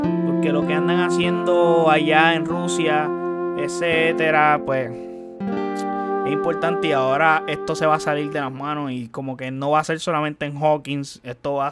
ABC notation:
X:1
M:4/4
L:1/8
Q:1/4=39
K:Gdor
V:1 name="Duduk"
E F F E F3 z | G8 |]
V:2 name="Steel-string acoustic guitar"
F, C A,2 C2 [A,CF]2 | [G,B,DG]8 |]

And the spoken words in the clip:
porque lo que andan haciendo allá en Rusia, etcétera, pues es importante y ahora esto se va a salir de las manos y como que no va a ser solamente en Hawkins, esto va a